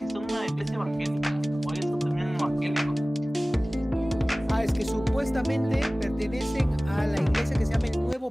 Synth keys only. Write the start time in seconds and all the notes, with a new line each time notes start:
Already playing: A3 C4 E4
0.29 A4
0.48 D3
0.68 A3
0.86 D4
1.05 D3
1.25 D3
1.44 A3
1.82 F4
2.01 D3
2.20 A3
2.39 D4
2.58 D3
2.78 D3
2.97 A3
3.35 F4
3.54 A3
3.73 C4
3.92 E4
4.11 A3
4.30 A3
4.50 C4
4.88 A4
5.07 A3
5.26 C4
5.45 E4
5.64 A3
5.83 A3
6.02 C4
6.40 A4
6.59 D3
6.79 A3
6.98 D4
7.17 D3
7.36 D3
7.55 A3
7.94 F4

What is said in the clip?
y son una iglesia evangélica. O eso también evangélicos. Ah, es que supuestamente pertenecen a la iglesia que se llama el Nuevo